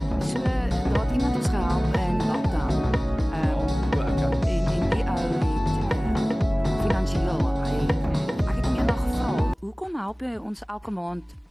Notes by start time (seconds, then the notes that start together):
Already playing: C#3 F#3 A3 C#4 E4
0.10 C#2, mid tom, muted conga, low conga
0.21 F#3, tambourine, high conga
0.36 cross-stick, tambourine, muted conga
0.46 B1 C#3 A3 B3 D#4, kick, tambourine
0.60 F#3
0.71 F#5, tambourine, muted conga, high conga, low conga
0.85 B1 C#4, tambourine, low conga
0.95 kick, cross-stick, tambourine, muted conga
1.10 B3
1.20 B1, tambourine, muted conga
1.35 F#4, tambourine, high conga
1.45 F#5, kick, tambourine, muted conga
1.60 B1 A3, tambourine
1.70 tambourine, high conga
1.84 F#3, tambourine, muted conga, high conga
1.94 A5, kick, cross-stick, mid tom, tambourine
2.09 F#1 A3, muted conga
2.20 tambourine, high conga, low conga
2.34 C#4, cross-stick, tambourine, muted conga
2.44 B1 C#4 A5, kick, tambourine
2.49 F#5
2.60 tambourine
2.68 F#4 E5, tambourine, muted conga, high conga, low conga
2.73 D#5
2.83 B1, tambourine, low conga
2.94 C#4, kick, cross-stick, tambourine, muted conga
3.18 B1 D#4, kick, tambourine, muted conga
3.33 tambourine, high conga
3.43 C#4, kick, tambourine, swell, muted conga
3.58 B1, tambourine
3.68 D#3, tambourine
3.82 tambourine, muted conga, high conga
3.92 C#4, kick, cross-stick, mid tom, tambourine, high conga
4.07 B1 C#4, mid tom, tambourine, muted conga, low conga
4.17 F#3, tambourine, high conga
4.32 cross-stick, tambourine, muted conga
4.42 F#1 F#3 A3 E4 E5, kick, crash, tambourine
4.57 F#3
4.66 tambourine, muted conga, high conga, low conga
4.81 F#1 C#4, tambourine, low conga
4.91 F#5 A5, kick, cross-stick, tambourine, muted conga
5.07 B3
5.16 F#1, tambourine, muted conga
5.30 F#4, tambourine, high conga
5.41 A5, kick, tambourine, muted conga
5.56 F#1 A3, tambourine
5.66 tambourine, high conga
5.81 F#3, tambourine, muted conga, high conga
5.91 F#5, kick, cross-stick, mid tom, tambourine
6.05 C#2 A3, muted conga
6.15 tambourine, high conga, low conga
6.30 C#4, cross-stick, tambourine, muted conga
6.41 F#1 E5, kick, tambourine
6.64 F#4, tambourine, muted conga, high conga, low conga
6.80 F#1, tambourine, low conga
6.90 C#4, kick, cross-stick, tambourine, muted conga
7.15 F#1 E4 F#5, kick, tambourine, muted conga
7.30 tambourine, high conga
7.39 C#4 A5, kick, tambourine, muted conga
7.44 F#5
7.54 F#1, tambourine
7.65 B3, tambourine
7.79 tambourine, muted conga, high conga
7.89 C#4, kick, cross-stick, mid tom, tambourine, high conga
8.04 C#2, mid tom, muted conga, low conga
8.14 F#3, tambourine, high conga
8.28 cross-stick, tambourine, muted conga
8.38 B1 B3 D#4 D#5, kick, tambourine
8.54 F#3
8.63 tambourine, muted conga, high conga, low conga
8.78 B1 C#4, tambourine, low conga
8.88 F#5, kick, cross-stick, tambourine, muted conga
9.03 B3
9.13 B1, tambourine, muted conga
9.28 F#4, tambourine, high conga
9.38 A5, kick, tambourine, muted conga